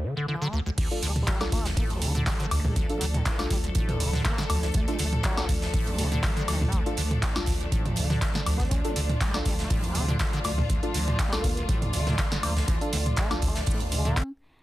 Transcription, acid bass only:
0.03 D3
0.17 D3
0.28 D3
0.42 D3
0.53 D2
0.66 D2
0.78 D2
1.02 D3
1.41 C2
1.52 D2
1.65 D1
1.77 A2
1.90 D2
2.02 D3
2.15 D3
2.40 D3
2.51 D2
2.65 D2
2.76 D2
3.01 D3
3.39 C2
3.51 D2
3.64 D1
3.75 A2
3.89 D2
4.00 D3
4.13 D3
4.25 D3
4.38 D3
4.50 D2
4.63 D2
4.74 D2
4.99 D3
5.37 C2
5.49 D2
5.62 D1
5.74 A2
5.87 D2
5.99 D3
6.12 D3
6.37 D3
6.48 D2
6.61 D2
6.73 D2
6.98 D3
7.36 C2
7.47 D2
7.61 D1
7.72 A2
7.85 D2
7.97 D3
8.10 D3
8.35 D3
8.47 D2
8.60 D2
8.71 D2
8.96 D3
9.34 C2
9.46 D2
9.59 D1
9.71 A2
9.84 D2
9.95 D3
10.09 D3
10.20 D3
10.33 D3
10.45 D2
10.58 D2
10.70 D2
10.95 D3
11.33 C2
11.44 D2
11.58 D1
11.69 A2
11.82 D2
11.94 D3
12.07 D3
12.32 D3
12.43 D2
12.56 D2
12.68 D2
12.93 D3
13.31 C2
13.42 D2
13.56 D1
13.67 A2
13.80 D2
13.92 D3
14.05 D3
14.17 D3

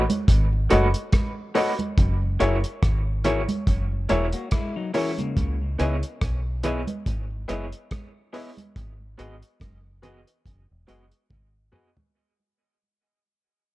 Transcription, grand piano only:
0.10 C#5 D#5
0.70 F#4 A4 C#5 D#5
1.55 F#4 A4 C#5 D#5
2.40 E4 G#4 A#4 C#5
3.25 E4 G#4 A#4 C#5
3.49 A#4 C#5
4.09 E4 G#4 A#4 C#5
4.94 E4 G#4 A#4 C#5
5.79 E4 G#4 B4 D#5
6.63 E4 G#4 B4 D#5
6.88 B4 D#5
7.48 E4 G#4 B4 D#5
8.33 E4 G#4 B4 D#5
9.18 F#4 G#4 B4 D#5
10.02 F#4 G#4 B4 D#5
10.27 B4 D#5
10.88 F#4 G#4 B4 D#5
11.72 F#4 G#4 B4 D#5

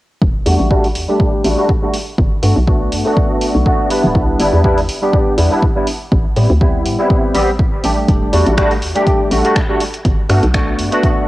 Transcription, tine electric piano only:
0.46 G3 A3 D4 F#4
0.70 G3 A3 D4 F#4
1.08 G3 A3 D4 G4
1.44 G3 A3 D4 F#4
1.57 G3 A3 D4 F#4
1.82 G3 A3 D4 F#4
2.42 A3 B3 D4 F#4
2.67 A3 B3 D4 F#4
3.04 A3 B3 D4 F#4
3.65 A3 B3 D4 F#4
3.90 G3 B3 D4 E4
4.39 G3 B3 D4 E4
4.64 G3 B3 D4 E4
5.02 G3 B3 D4 G4
5.37 G3 B3 D4 E4
5.51 G3 B3 D4 E4
5.75 G3 B3 D4 E4
6.36 G3 B3 C4 E4
6.60 G3 B3 C4 E4
6.98 G3 B3 C4 E4
7.34 G3 B3 C4 G4
7.83 G3 A3 D4 G4
8.32 G3 A3 D4 F#4
8.57 G3 A3 D4 F#4
8.95 G3 A3 D4 G4
9.31 G3 A3 D4 F#4
9.44 G3 A3 D4 F#4
9.69 G3 A3 D4 F#4
10.29 A3 B3 D4 F#4
10.54 A3 B3 D4 F#4
10.91 A3 B3 D4 F#4

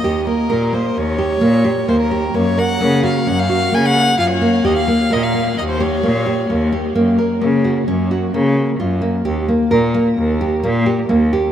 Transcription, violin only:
Already playing: D#5
0.27 A#4
0.74 C5
0.97 C#5
1.89 C5
2.00 A#4
2.35 C#5
2.59 F#5
3.05 F5
3.28 F#5
3.39 F5
3.74 G#5
3.86 F#5
4.19 F5
4.30 C#5
4.65 D#5
4.77 F5
5.12 D#5
5.23 F5
5.58 D#5
5.69 C5
5.81 C#5

